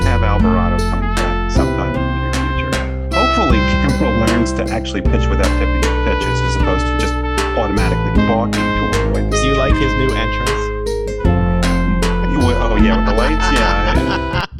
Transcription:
Already playing: F3 C4 F4 A4 B4 F5
0.00 F1 F4, tambourine
0.39 A3 A4, kick
0.78 A4, tambourine
1.02 A4
1.17 F4, clap
1.54 C2 C3 C4 E4 G4 B4, kick, tambourine
1.59 E5
1.94 C2 C3 C5
2.34 C4 C5, clap, tambourine
2.55 D2
2.72 C2 C5, clap
3.11 E4 E5, tambourine
3.50 C2 G3 C5, kick
3.88 C5, tambourine
4.27 E4, clap
4.66 C5, tambourine
5.04 B1 A3 G4 A4, kick
5.09 D5
5.44 D4 C5, clap, tambourine
5.82 A4 B4, clap
6.21 B1 G4, tambourine
6.59 D4, kick
6.64 A4
6.99 A4, tambourine
7.24 A4
7.37 G4, clap
7.76 A1 A4 B4, tambourine
8.13 G#1 G#3 C4 D#4 G#4, kick
8.17 C5 D#5
8.53 D#4 C5, clap, tambourine
8.75 G#1
8.92 G#1 A#4, clap
9.14 C5
9.31 G#4 D#5, tambourine
9.70 G#1 D#4 C5, kick
10.09 C5, tambourine
10.47 G#4, clap
10.86 A#4, tambourine
11.07 C5
11.19 B4
11.23 F1 F3 C4 F4 A4, kick
11.27 F5
11.63 C4 C5, clap, tambourine
12.02 A4 B4, clap
12.40 F1 F4, tambourine
12.79 A3 A4, kick
13.17 A4, tambourine
13.40 A4
13.57 F4, clap
13.93 C2 C3 C4 E4 G4 B4, kick, tambourine, crash
13.97 E5
14.33 C2 C3 C5

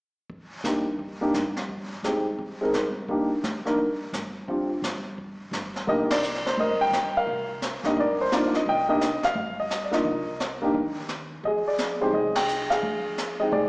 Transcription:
0.30 brush sweep, kick
0.64 G1 A#3 D4 D#4 G4, snare, hi-hat pedal
0.99 brush sweep, kick
1.21 A#3 D4 D#4 G4
1.34 G1, snare, hi-hat pedal
1.56 snare
1.69 brush sweep, kick
2.03 G1 G#3 C4 D#4 G4, snare, hi-hat pedal
2.38 brush sweep, kick
2.61 G#3 C4 D#4 A#4
2.73 G1, snare, hi-hat pedal
3.08 A#3 D4 D#4 G4, brush sweep, kick
3.43 G1, snare, hi-hat pedal
3.65 A#3 D4 D#4 A#4, snare
3.78 brush sweep, kick
4.13 G1, snare, hi-hat pedal
4.48 C4 D4 F4 G4, brush sweep, kick
4.82 G1, snare, hi-hat pedal
5.18 brush sweep, kick
5.51 G1, snare, hi-hat pedal
5.76 snare
5.87 C2 A#3 D4 D#4 G4 A#4 D#5, brush sweep, kick
6.10 D5, snare, ride
6.23 hi-hat pedal
6.35 snare
6.46 C5, snare
6.57 G1 A#4 D#5, brush sweep, kick
6.81 G5
6.91 G2, snare, hi-hat pedal
7.17 A#4 F5
7.27 C2, brush sweep, kick
7.62 snare, hi-hat pedal
7.83 B1 A#3 D4 D#4 G4 D#5, snare
7.96 G1 A#4, brush sweep, kick
8.00 D5
8.21 C5
8.32 A#3 D4 D#4 F4 D5, snare, hi-hat pedal
8.54 D#5, snare
8.66 C2 D#5 G5, brush sweep, kick
8.89 A#3 D4 D#4 G4 D#5
9.01 snare, hi-hat pedal
9.23 F5, muted upright bass stroke, snare
9.35 G1, brush sweep, kick
9.60 D#5
9.70 snare, hi-hat pedal
9.84 D5
9.91 A#3 D4 D#4 F4 A#4 D#5, snare
10.05 C2, brush sweep, kick
10.40 snare, hi-hat pedal
10.62 A#3 D4 D#4 G4
10.74 D#2, brush sweep, kick
11.09 snare, hi-hat pedal
11.43 F2 G#4 D#5, brush sweep, kick
11.68 D5
11.78 snare, hi-hat pedal
12.01 G#3 C4 D#4 G4 C5
12.13 C2 G#4 D#5, brush sweep, kick
12.35 G5, snare, ride
12.48 hi-hat pedal
12.70 G#4 F5, snare
12.82 F2, brush sweep, kick
13.18 snare, hi-hat pedal
13.40 G#3 C4 D#4 D#5 G5
13.52 C2 G#4 D5, brush sweep, kick

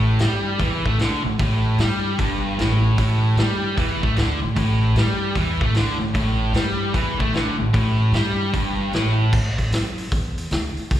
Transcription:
Already playing: A1 A2
0.19 G2 G3, snare, open hi-hat
0.58 E2 E3, kick, open hi-hat
0.85 A2 A3, kick
0.97 D2 D3, snare, open hi-hat
1.23 A1 A2
1.38 A1 A2, kick, open hi-hat
1.78 G2 G3, snare, open hi-hat
2.18 G1 G2, kick, open hi-hat
2.58 A1 A2, snare, open hi-hat
2.98 A1 A2, kick, open hi-hat
3.36 G2 G3, snare, open hi-hat
3.76 E2 E3, kick, open hi-hat
4.02 A2 A3, kick
4.16 D2 D3, snare, open hi-hat
4.42 A1 A2
4.56 A1 A2, kick, open hi-hat
4.95 G2 G3, snare, open hi-hat
5.35 E2 E3, kick, open hi-hat
5.61 A2 A3, kick
5.73 D2 D3, snare, open hi-hat
6.00 A1 A2
6.14 A1 A2, kick, open hi-hat
6.52 G2 G3, snare, open hi-hat
6.93 E2 E3, kick, open hi-hat
7.18 A2 A3, kick
7.33 D2 D3, snare, open hi-hat
7.58 A1 A2
7.73 A1 A2, kick, open hi-hat
8.12 G2 G3, snare, open hi-hat
8.53 G1 G2, kick, open hi-hat
8.92 A1 A2, snare, open hi-hat
9.33 A2, kick, crash
9.58 kick, open hi-hat
9.71 F#2, snare, open hi-hat
9.98 open hi-hat
10.12 E2, kick, open hi-hat
10.38 open hi-hat
10.51 D2, snare, open hi-hat
10.77 muted upright bass stroke, open hi-hat
10.91 C#2, kick, open hi-hat

